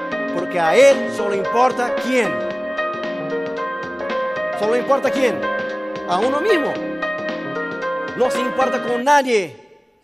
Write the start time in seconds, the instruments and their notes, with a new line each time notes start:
Already playing: fm electric piano F3 C#4 D#4 C5, grand piano C5
0.12 analog synth bass A#1, fm electric piano A#3 C#4 G#4 C5, grand piano D#5, kick, closed hi-hat
0.28 analog synth bass G#1, closed hi-hat
0.38 analog synth bass A#1, kick, closed hi-hat
0.65 grand piano D#5, closed hi-hat
0.81 analog synth bass A#1, kick, closed hi-hat
0.91 analog synth bass A#2, fm electric piano A#3 C#4 G#4 C5, snare, closed hi-hat
1.08 analog synth bass A#2
1.18 grand piano A#4, closed hi-hat
1.34 analog synth bass A#1, kick, closed hi-hat
1.39 grand piano C#5
1.45 grand piano C5, closed hi-hat
1.71 analog synth bass C#2, kick, closed hi-hat
1.87 grand piano C#5, closed hi-hat
1.97 grand piano C5, snare, closed hi-hat
2.24 analog synth bass D#2, fm electric piano G3 C#4 F4 C5, grand piano D#5, closed hi-hat
2.40 analog synth bass C#2, closed hi-hat
2.51 analog synth bass D#2, kick, closed hi-hat
2.77 grand piano D#5, closed hi-hat
2.93 analog synth bass D#2, kick, closed hi-hat
3.03 analog synth bass D#3, fm electric piano F3 C#4 F4 C5, snare, closed hi-hat
3.10 fm electric piano G3
3.20 analog synth bass D#3
3.30 grand piano A#4, closed hi-hat
3.46 analog synth bass D#2, kick, closed hi-hat
3.57 grand piano C5, closed hi-hat
3.83 analog synth bass F2, kick, closed hi-hat
3.99 grand piano C#5, closed hi-hat
4.10 grand piano C5, snare, closed hi-hat
4.36 analog synth bass A#1, grand piano D#5, kick, closed hi-hat
4.53 analog synth bass G1, grand piano F5, closed hi-hat
4.63 analog synth bass G#1, fm electric piano G#3 D#4 G4 C5, grand piano D#5, kick, closed hi-hat
4.79 snare
4.89 closed hi-hat
5.05 analog synth bass G#1, grand piano C#5, kick, closed hi-hat
5.16 analog synth bass G#2, fm electric piano G#3 D#4 G4 C5, snare, closed hi-hat
5.33 analog synth bass G#2
5.43 grand piano C5, closed hi-hat
5.59 analog synth bass G#1, kick, snare, closed hi-hat
5.69 closed hi-hat
5.96 analog synth bass C2, kick, closed hi-hat
6.12 kick, closed hi-hat
6.22 analog synth bass G#2, grand piano C5, snare, closed hi-hat
6.39 analog synth bass D#2
6.49 grand piano D#5, closed hi-hat
6.65 analog synth bass C2, closed hi-hat
6.75 analog synth bass C#2, fm electric piano F3 C#4 D#4 C5, kick, closed hi-hat
7.02 grand piano D#5, closed hi-hat
7.18 analog synth bass C#2, kick, closed hi-hat
7.28 analog synth bass C#3, fm electric piano F3 C#4 D#4 C5, snare, closed hi-hat
7.45 analog synth bass C#3
7.55 grand piano A#4, closed hi-hat
7.71 analog synth bass C#2, kick, closed hi-hat
7.82 grand piano C5, closed hi-hat
8.08 analog synth bass F2, kick, closed hi-hat
8.24 grand piano C#5, closed hi-hat
8.35 grand piano C5, snare, closed hi-hat
8.61 analog synth bass A#1, fm electric piano A#3 C#4 G#4 C5, grand piano D#5, kick, closed hi-hat
8.78 analog synth bass G#1, closed hi-hat
8.88 analog synth bass A#1, kick, closed hi-hat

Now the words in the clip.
porque a él solo importa quién. Solo importa quién. A uno mismo. No se importa con nadie.